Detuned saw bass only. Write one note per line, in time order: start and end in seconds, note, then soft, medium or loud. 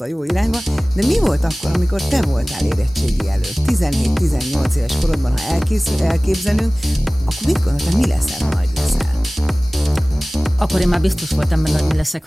0.42 0.52 D2 medium
0.66 0.76 D2 medium
1.02 1.12 D2 medium
1.15 1.24 D1 medium
1.39 1.49 A1 medium
1.63 1.73 D2 medium
1.99 2.09 D2 medium
2.12 2.21 D2 medium
2.36 2.45 D2 medium
2.60 2.69 D2 medium
2.96 3.06 D2 medium
3.08 3.18 D1 medium
3.32 3.42 A1 medium
3.56 3.66 D2 medium
3.92 4.03 D2 medium
4.05 4.15 D2 medium
4.29 4.39 D2 medium
4.53 4.63 D2 medium
4.89 4.99 D2 medium
5.02 5.11 D1 medium
5.26 5.36 A1 medium
5.50 5.60 D2 medium
5.86 5.96 D2 medium
5.99 6.08 D2 medium
6.23 6.32 D2 medium
6.47 6.57 D2 medium
6.83 6.93 D2 medium
6.95 7.05 D1 medium
7.20 7.29 A1 medium
7.44 7.53 D2 medium
7.80 7.90 D2 medium
7.92 8.02 D2 medium
8.16 8.26 D2 medium
8.40 8.50 D2 medium
8.76 8.86 D2 medium
8.89 8.98 D1 medium
9.13 9.23 A1 medium
9.37 9.47 D2 medium
9.73 9.83 D2 medium
9.85 9.95 D2 medium
10.10 10.19 D2 medium
10.34 10.44 D2 medium
10.70 10.80 D2 medium
10.82 10.92 D1 medium
11.07 11.16 A1 medium
11.31 11.40 D2 medium
11.67 11.77 D2 medium
11.79 11.89 D2 medium